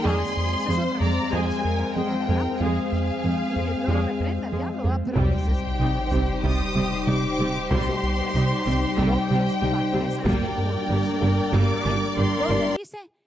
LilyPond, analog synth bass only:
\new Staff \with { instrumentName = "Analog synth bass" } { \clef bass \time 4/4 \key c \minor \tempo 4 = 94 f,8 f,8 f8 f,8 f,8 f,8 f8 f,8 | f,8 f,8 f8 f,8 f,8 f,8 f8 f,8 | c,8 c,8 c8 c,8 c,8 c8 c8 c8 | c,8 c,8 c8 c,8 c,8 c8 c8 c8 |
g,8 g,8 g8 g,8 g,8 g8 g8 g8 | }